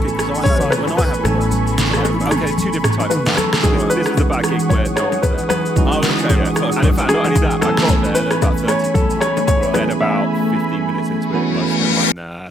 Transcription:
0.00 1.21 A1 medium
0.00 1.21 E3 medium
0.00 1.21 A3 medium
0.00 1.21 B3 medium
0.00 1.22 C#4 medium
0.00 0.47 A4 loud
0.00 3.60 A4 medium
0.00 1.22 G#5 medium
0.00 3.60 G#5 medium
0.00 3.60 B5 medium
0.00 12.09 C#6 medium
0.08 shaker soft
0.19 cross-stick medium
0.19 shaker medium
0.35 shaker medium
0.44 0.69 C#5 loud
0.44 kick loud
0.44 low conga medium
0.44 shaker medium
0.61 shaker medium
0.70 0.77 B4 loud
0.70 cross-stick loud
0.70 shaker medium
0.87 low bongo medium
0.87 shaker medium
0.97 1.25 B4 medium
0.97 kick medium
0.97 high bongo medium
0.97 shaker medium
1.14 shaker medium
1.24 3.33 A1 medium
1.24 3.33 E3 medium
1.24 3.33 A3 medium
1.24 3.34 B3 medium
1.24 3.34 C#4 medium
1.24 2.80 A4 medium
1.24 3.34 G#5 medium
1.24 cross-stick medium
1.24 low bongo medium
1.24 low conga medium
1.24 shaker medium
1.41 shaker medium
1.52 low conga medium
1.52 shaker medium
1.67 shaker medium
1.78 snare medium
1.78 low bongo medium
1.78 shaker loud
1.93 cross-stick medium
1.93 shaker soft
2.05 high bongo medium
2.05 shaker medium
2.20 shaker soft
2.31 cross-stick medium
2.31 shaker medium
2.47 shaker medium
2.58 low conga medium
2.58 shaker medium
2.73 shaker medium
2.84 cross-stick loud
2.84 mid tom medium
2.84 shaker medium
3.00 low bongo medium
3.00 shaker medium
3.10 3.38 B4 medium
3.10 high bongo medium
3.10 shaker medium
3.26 snare medium
3.26 shaker medium
3.36 3.64 A4 medium
3.36 cross-stick medium
3.36 low bongo medium
3.36 low conga medium
3.36 shaker medium
3.53 cross-stick medium
3.53 snare medium
3.53 shaker soft
3.63 5.72 E3 medium
3.63 7.58 E3 medium
3.63 5.72 G#3 medium
3.63 5.73 C#4 medium
3.63 5.73 D#4 medium
3.63 5.73 F#4 medium
3.63 3.91 G#4 medium
3.63 7.58 G#4 medium
3.63 7.58 F#5 medium
3.63 7.58 D#6 medium
3.63 kick loud
3.63 low conga medium
3.63 shaker medium
3.79 shaker medium
3.90 4.72 B4 medium
3.90 shaker loud
4.06 cross-stick medium
4.06 shaker medium
4.17 kick medium
4.17 high bongo medium
4.17 shaker medium
4.33 shaker soft
4.44 cross-stick medium
4.44 shaker medium
4.59 shaker medium
4.69 4.75 C#5 medium
4.69 kick loud
4.69 low conga medium
4.69 shaker medium
4.85 shaker medium
4.96 5.24 C#5 medium
4.96 cross-stick loud
4.96 shaker medium
5.12 low bongo medium
5.12 shaker medium
5.22 5.47 B4 medium
5.22 kick medium
5.22 high bongo medium
5.22 shaker medium
5.38 shaker medium
5.49 7.13 B4 loud
5.49 cross-stick medium
5.49 low bongo medium
5.49 low conga medium
5.49 shaker medium
5.66 shaker medium
5.75 7.58 E3 medium
5.75 7.58 G#3 medium
5.75 7.59 C#4 medium
5.75 7.59 D#4 medium
5.75 7.60 F#4 medium
5.75 kick loud
5.75 low conga medium
5.75 shaker medium
5.92 shaker medium
6.03 snare medium
6.03 shaker loud
6.19 shaker soft
6.30 kick medium
6.30 high bongo medium
6.30 shaker medium
6.45 shaker soft
6.56 cross-stick medium
6.56 shaker medium
6.72 shaker medium
6.82 kick loud
6.82 low conga medium
6.82 shaker medium
6.98 shaker medium
7.08 7.63 G#4 medium
7.08 cross-stick loud
7.08 shaker medium
7.24 low bongo medium
7.24 shaker medium
7.35 kick medium
7.35 high bongo medium
7.35 shaker medium
7.51 shaker medium
7.61 9.70 E3 medium
7.61 12.10 A3 medium
7.61 9.71 A3 medium
7.61 9.71 B3 medium
7.61 9.71 C#4 medium
7.61 8.11 A4 loud
7.61 12.09 G#5 medium
7.61 9.72 G#5 medium
7.61 12.10 B5 medium
7.61 cross-stick medium
7.61 low bongo medium
7.61 low conga medium
7.61 shaker medium
7.77 cross-stick medium
7.77 snare medium
7.77 shaker medium
7.88 kick loud
7.88 low conga medium
7.88 shaker medium
8.04 shaker medium
8.15 8.64 B4 loud
8.15 shaker loud
8.31 cross-stick medium
8.31 shaker medium
8.42 kick medium
8.42 high bongo medium
8.42 shaker medium
8.57 shaker soft
8.67 8.95 C#5 medium
8.67 cross-stick medium
8.67 shaker medium
8.84 shaker medium
8.94 9.22 A4 medium
8.94 kick loud
8.94 low conga medium
8.94 shaker medium
9.10 shaker medium
9.21 9.46 C#5 loud
9.21 cross-stick loud
9.21 shaker medium
9.37 low bongo medium
9.37 shaker medium
9.47 9.72 C#5 loud
9.47 kick medium
9.47 high bongo medium
9.47 shaker medium
9.63 shaker medium
9.73 11.30 E3 medium
9.73 11.31 A3 medium
9.73 11.31 B3 medium
9.73 11.31 C#4 medium
9.73 11.32 G#4 medium
9.73 9.80 B4 loud
9.73 cross-stick medium
9.73 low bongo medium
9.73 low conga medium
9.73 shaker medium
9.90 shaker soft
10.00 11.56 E5 loud
11.07 reverse cymbal medium
11.34 12.11 E3 medium
11.34 12.12 A3 medium
11.34 12.12 B3 medium
11.34 12.12 C#4 medium
11.34 12.12 F#4 medium

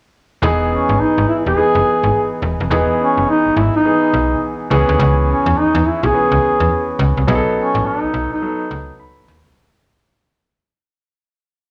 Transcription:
0.42 0.77 E1 loud
0.42 1.41 E3 medium
0.42 1.41 B3 medium
0.42 1.42 D#4 medium
0.42 1.42 G#4 loud
0.72 1.02 C#4 medium
0.89 0.97 G#1 medium
1.00 1.28 D#4 medium
1.18 1.25 G#1 medium
1.29 1.37 E4 medium
1.46 1.54 E1 medium
1.46 2.28 G#4 loud
1.56 2.55 E3 medium
1.56 2.56 B3 medium
1.56 2.56 D#4 medium
1.56 2.56 G#4 medium
1.75 1.82 F#1 medium
2.03 2.11 G#1 medium
2.42 2.55 E1 medium
2.60 2.68 F1 medium
2.70 2.84 E1 loud
2.70 3.70 E3 loud
2.70 3.70 B3 medium
2.70 3.70 D#4 medium
2.70 3.70 G#4 medium
3.00 3.26 C#4 medium
3.17 3.25 F#1 medium
3.29 3.59 D#4 loud
3.46 3.50 G#1 medium
3.56 3.70 G#1 medium
3.56 3.75 E4 loud
3.76 4.57 D#4 loud
3.85 4.69 E3 medium
3.85 4.69 B3 medium
3.85 4.71 D#4 medium
3.85 4.70 G#4 medium
4.13 4.35 B1 medium
4.70 4.84 C#2 loud
4.70 5.70 E3 loud
4.70 5.70 B3 medium
4.70 5.70 C#4 medium
4.70 5.70 G#4 loud
4.89 4.96 D2 medium
4.99 5.34 C#2 loud
5.30 5.60 C#4 medium
5.46 5.54 E2 loud
5.57 5.64 E2 medium
5.57 5.88 D#4 loud
5.75 5.82 E2 loud
5.87 6.07 E4 medium
6.03 6.11 B1 medium
6.03 6.90 G#4 loud
6.13 7.13 E3 medium
6.13 7.13 B3 medium
6.13 7.13 C#4 medium
6.13 7.13 G#4 medium
6.32 6.39 C#2 medium
6.60 6.68 E2 medium
6.99 7.13 C#2 loud
7.17 7.25 C2 medium
7.27 7.41 B1 loud
7.27 8.27 F#3 medium
7.27 8.27 B3 medium
7.27 8.27 D#4 medium
7.27 7.36 G#4 medium
7.35 8.31 A4 loud
7.58 7.88 C#4 medium
7.75 7.82 A1 loud
7.86 8.03 D4 loud
8.03 8.07 B1 medium
8.03 8.32 D#4 loud
8.14 8.27 B1 medium
8.33 8.96 D#4 loud
8.42 9.41 F#3 medium
8.42 9.41 B3 medium
8.42 9.42 D#4 medium
8.42 9.42 A4 medium
8.71 8.92 C#2 loud
9.00 9.53 B5 medium
9.28 9.41 D#2 loud
9.46 9.54 C2 medium

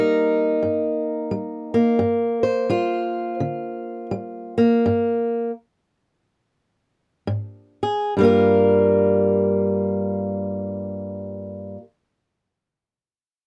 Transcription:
0.00 0.58 G3 medium
0.00 1.74 A#3 medium
0.00 1.97 D#4 medium
0.00 2.43 A#4 medium
0.63 1.26 G2 medium
1.31 1.95 G3 medium
1.74 4.56 A#3 medium
1.99 2.63 G2 medium
2.43 4.81 C5 medium
2.70 3.34 G3 medium
2.70 4.82 F4 medium
3.40 4.06 D3 medium
4.11 4.79 G3 medium
4.58 5.50 A#3 medium
4.86 5.50 G2 medium
7.27 8.10 G#2 medium
7.83 8.13 G#4 medium
8.17 11.76 G2 medium
8.17 11.78 G3 medium
8.17 11.79 A#3 medium
8.23 11.82 F4 medium
8.23 11.83 A#4 medium

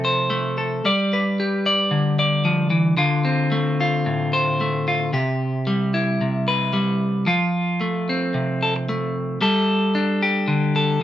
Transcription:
0.00 0.81 C3 medium
0.00 0.81 F3 medium
0.00 0.30 A3 medium
0.00 0.85 C4 medium
0.00 0.57 A4 medium
0.05 0.82 C5 medium
0.30 0.85 A3 medium
0.58 0.88 A4 medium
0.85 2.99 G3 medium
0.85 1.66 D5 medium
1.13 2.96 B4 medium
1.40 2.96 G4 medium
1.66 2.18 D5 medium
1.91 2.95 D3 medium
2.19 2.96 D5 medium
2.45 2.70 F3 medium
2.70 2.97 E3 medium
2.97 5.12 D3 medium
2.97 3.79 F4 medium
3.25 5.94 C4 medium
3.52 4.59 A3 medium
3.81 4.87 F4 medium
4.06 5.13 A2 medium
4.33 5.10 C5 medium
4.61 5.10 A3 medium
4.88 5.10 F4 medium
5.13 6.20 C3 medium
5.13 7.24 G4 medium
5.67 6.72 G3 medium
5.94 7.24 E4 medium
6.21 7.24 C3 medium
6.48 7.24 B4 medium
6.73 7.27 G3 medium
7.26 9.37 F3 medium
7.26 9.38 F4 medium
7.81 8.89 A3 medium
8.09 9.42 C4 medium
8.34 9.38 C3 medium
8.63 8.75 A4 medium
8.76 muted clean electric guitar stroke soft
8.89 9.41 A3 medium
9.41 11.03 G3 medium
9.41 10.75 A4 medium
9.95 11.03 D4 medium
10.23 11.03 G4 medium
10.48 11.01 D3 medium
10.76 11.03 A4 medium

